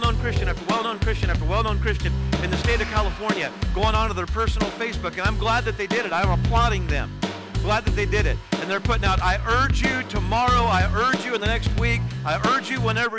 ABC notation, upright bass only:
X:1
M:4/4
L:1/16
Q:"Swing 16ths" 1/4=92
K:Eb
V:1 name="Upright bass" clef=bass
F,,,3 z3 A,,,2 B,,,2 C,,2 C,,2 D,,2 | E,,3 z3 F,,4 D,,2 z2 E,, z | =A,,,3 z3 =B,,,4 G,,,2 z2 A,,, z | A,,,3 z3 B,,,4 G,,,2 z2 A,,, z |
F,,3 z3 A,,2 B,,,2 C,,2 z2 B,,, z |]